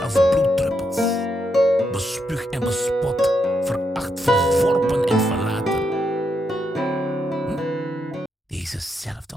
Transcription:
Already playing: F#2 A#3 E4 F#4
0.14 F#2 C#5
0.71 E4
0.97 A#3 A#4
1.54 C#5
1.79 B2
2.62 B3
3.19 C#5
3.44 F#2
4.27 C#3 B4
4.82 B2
5.10 A2 E3 C4 E4 A4
5.66 G4
5.92 E3
6.49 F#4
6.75 D3 F#3 C4 E4
7.31 E4
7.58 E3
8.14 F#3

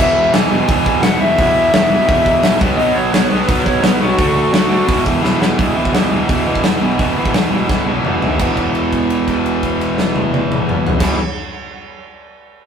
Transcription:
0.00 E1 E2 B2 E3 E5
0.16 E1
0.34 E1 E2 B2 E3 G#5, snare, open hi-hat
0.50 E1 E2 B2 E3
0.68 E1 E2 B2 E3 G#5, kick, open hi-hat
0.86 E1, kick
1.03 E1 E2 B2 E3 F#5, snare, open hi-hat
1.20 E1 E2 B2 E3 E5
1.38 E1 E2 B2 E3, kick, open hi-hat
1.56 E1
1.72 E1 E2 B2 E3, snare, open hi-hat
1.90 E2 B2 E3
2.07 E1 E2 B2 E3, kick, open hi-hat
2.26 E1, kick
2.43 A#1 E2 B2 E3, snare, open hi-hat
2.60 B1 B2 F#3 B3, kick
2.78 B1 B2 F#3 B3 D#5, open hi-hat
2.95 B1 C#5
3.12 B1 B2 F#3 B3, snare, open hi-hat
3.30 B1 B2 F#3 B3 B4
3.48 B1 B2 F#3 B3 B4, kick, open hi-hat
3.65 B1 C#5, kick
3.82 B1 B2 F#3 B3 B4, snare, open hi-hat
4.00 B1 B2 F#3 B3 F#4
4.18 D2 D3 A3 D4, kick, open hi-hat
4.35 D2
4.52 D2 D3 A3 D4, snare, open hi-hat
4.69 D3 A3 D4
4.87 E1 E2 B2 E3, kick, open hi-hat
5.06 E1, kick
5.22 E1 E2 B2 E3, snare
5.40 E1 E2 B2 E3, snare
5.58 E1 E2 B2 E3, kick, open hi-hat
5.75 D2 E2 B2 E3
5.85 kick
5.93 E1 E2 B2 E3, snare, open hi-hat
6.10 D2 E2 B2 E3
6.28 D2 E2 B2 E3, kick, open hi-hat
6.46 E1 E2 B2 E3
6.55 kick
6.64 E1 E2 B2 E3, snare, open hi-hat
6.81 B1 E2 B2 E3
6.99 E1 E2 B2 E3, kick, open hi-hat
7.17 D2 E2 B2 E3
7.25 kick
7.33 E2 B2 E3, snare, open hi-hat
7.51 E1 E2 B2 E3
7.69 B1 E2 B2 E3, kick, snare
7.86 B1 E2 B2 E3, high tom
8.03 E1 E2 B2 E3, mid tom
8.21 D2 E2 B2 E3, floor tom
8.37 E1 E2 B2, kick, crash
8.42 E3
8.57 kick, crash
8.75 crash
8.93 kick, crash
9.10 crash
9.28 kick, crash
9.46 crash
9.63 kick, crash
9.81 crash
9.98 snare
10.16 high tom
10.34 high tom
10.52 mid tom
10.69 mid tom
10.87 floor tom
10.99 E1 E2 B2, kick, snare, crash
11.03 E3

